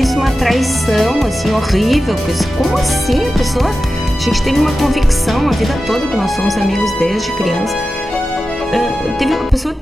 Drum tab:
HH |x-xx-xxxx-xx-xxx|x-xx-xxxx-xx-xox|xxxx-xxxx-xx----|----------------|
SD |----o-------o---|----o--o----o---|----o--o----o-oo|----------------|
BD |o-o-------o---o-|o---------o---o-|o-o-------o-----|----------------|

HH |----------------|
SD |----------------|
BD |----------------|